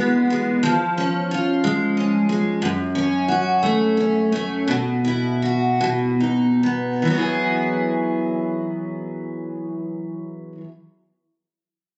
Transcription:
steel-string acoustic guitar
Already playing: E3 G#3 B3 F#4
0.30 G#3
0.63 F3
0.98 C#4
1.31 F4
1.64 G#3
1.97 C#4
2.29 G#3
2.62 F#2
2.95 C#4
3.28 F#4
3.63 A3
3.97 C#4
4.32 A3
4.68 B2
5.05 E4
5.42 F#4
5.81 B2
6.20 D#4
6.63 B3
7.02 E3
7.07 F#3 B3
7.15 E4 G#4

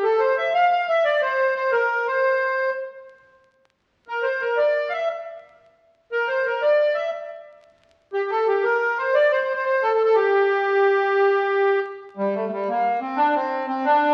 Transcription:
accordion
0.03 A4
0.19 C5
0.38 E5
0.54 F5
0.71 F5
0.89 E5
1.05 D5
1.22 C5
1.56 C5
1.72 A#4
2.07 C5
4.08 A#4
4.23 C5
4.41 A#4
4.57 D5
4.89 E5 F5
6.12 A#4
6.28 C5
6.45 A#4
6.62 D5
6.94 E5
8.13 G4
8.30 A4
8.47 G4
8.63 A#4
8.98 C5
9.15 D5
9.32 C5
9.43 C5
9.55 C5
9.66 C5
9.82 A4
9.94 A4
10.04 A4
10.15 G4
12.17 G3
12.34 A3
12.47 A3
12.51 G3
12.69 A#3
13.01 C4
13.17 D4
13.35 C4
13.68 C4
13.85 D4

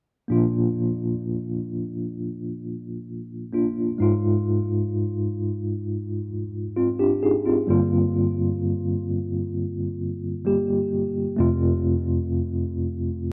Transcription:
tine electric piano
0.28 A#2 F3 A#3 D4 F4
3.53 A#3 D4 F4
3.98 G#2 G#3 D#4 F4
6.77 C4 F4
7.00 D4 G4
7.23 D#4 G#4
7.46 C4 F4
7.67 G2 D3 G3 A#3 F4
10.45 G3 A#3 G4
11.36 F2 C3 A3 C4 F4

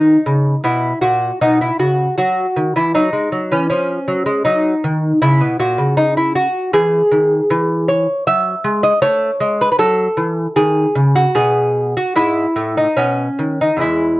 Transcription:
lute
Already playing: D#3 D#4
0.26 C#3
0.64 B2 E4
1.01 A#2 F#4
1.41 B2 D#4
1.61 E4
1.79 C#3 F#4
2.18 F#3 F#4
2.57 D#3
2.76 E3 E4
2.95 F#3 D#4
3.13 G#3
3.32 F#3
3.52 E3 C#4
3.70 F3 C#4
4.08 F#3
4.26 G#3
4.45 F#3 D#4
4.84 D#3
5.22 C#3 E4
5.41 B2
5.59 A#2 F#4
5.78 C#3
5.97 D#4
6.17 E4
6.35 F#4
6.73 E3 G#4
7.12 D#3
7.50 E3
7.88 C#5
8.27 F#3 E5
8.64 G#3
8.83 D#5
9.02 A3 C#5
9.40 G#3
9.61 B4
9.72 B4
9.79 F#3 A4
10.17 E3
10.56 D#3 G#4
10.95 C#3
11.16 F#4
11.35 B2 G#4
11.97 F#4
12.16 G#2 E4
12.56 A2
12.77 D#4
12.97 B2 C#4
13.39 D#3
13.61 D#4
13.77 E2 E3 G#3
13.81 E4

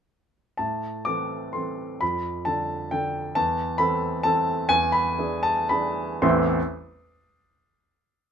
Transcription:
grand piano
0.57 A2 A5
1.05 E3 C4 A4 D6
1.53 E3 C4 A4 C6
2.01 F2 B5
2.45 D3 D4 A4 A5
2.91 D3 D4 A4 G5
3.35 E2 A5
3.78 E3 C4 A4 B5
4.23 E3 C4 A4 A5
4.69 E2 G#5
4.92 B5
5.19 E3 D4 G#4
5.43 A5
5.69 E3 D4 G#4 B5
6.22 A1 E2 E3 A3 C4 E4 C6

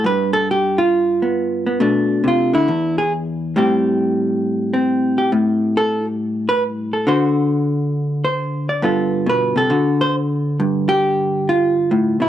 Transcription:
hollow-body jazz guitar
0.04 G2 B4
0.33 A4
0.51 G4
0.78 F4
1.22 B3
1.66 B3
1.80 B2 A3 D4
2.24 C3 F4
2.53 D3 E4
2.68 E2
2.98 G#4
3.56 A2 G3 C4 G4
4.74 C4
5.18 G4
5.32 A2
5.77 A4
6.05 G4
6.49 B4
6.93 A4
7.07 D3 F#4 C5
8.24 C5
8.69 D5
8.82 G2 B3 F4 A4
9.26 B2 B4
9.56 C3 A4
9.70 D3 F#4
10.01 C5
10.60 G2
10.89 G4
11.49 F4
11.91 A2
12.20 B2 E4

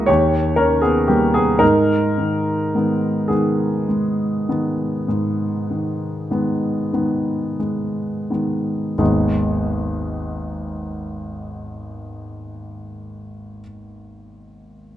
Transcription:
grand piano
Already playing: E3 G#3 A#3 F#4 G#4 D#5
0.06 D#2 G4 C#5
0.56 D#3 C#4 A#4
0.82 B3 G#4
1.08 G3 A#3 G4
1.34 B3 G#4
1.59 G#2 D#4 A#4
2.18 D#3
2.75 D#3 G#3 B3
3.28 D#3 G#3 B3 G#4
3.89 G#3
4.49 D#3 G#3 B3
5.08 G#2
5.71 D#3
6.31 D#3 G#3 B3
6.93 D#3 G#3 B3
7.60 G#3
8.30 D#3 G#3 B3
8.98 G#1 D#2 G#3 B3 D#4 G#4

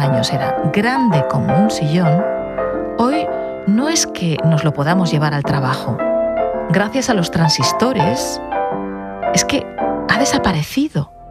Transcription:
upright piano
Already playing: C5 D#5 A5
0.01 C2 C3
0.29 F5
0.42 C5 D#5 G5
0.56 A3 D#4 F4
0.95 A#5
1.11 C2 C5 D#5 A5
1.49 C5 D#5 G5
1.64 A3 D#4 F4
2.05 A4 C5 F5
2.19 C2
2.58 A4 C5 D#5
2.73 A3 D#4 F4
3.12 A4 C5 F5
3.27 C2
3.80 A3 D#4 F4
4.37 C2
4.90 A#3 C4 E4
5.44 G1 G2
5.99 A#3 C4 E4 E5
6.27 E5
6.37 A4 C5 F5
6.53 D2
7.08 C4 D4 F4
7.44 A5
7.61 A1 A2 F5 A5 C6
7.99 C5 F5 A5
8.17 C4 D4 F4
8.52 B4 D5 G5
8.71 G2
9.22 B4 D5 F5
9.27 G3 B3 F4
9.78 D2 D3 B4 D5 G5
10.15 B4 D5 F5
10.34 G3 B3 F4

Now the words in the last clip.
años era grande como un sillón, hoy no es que nos lo podamos llevar al trabajo, gracias a los transistores, es que ha desaparecido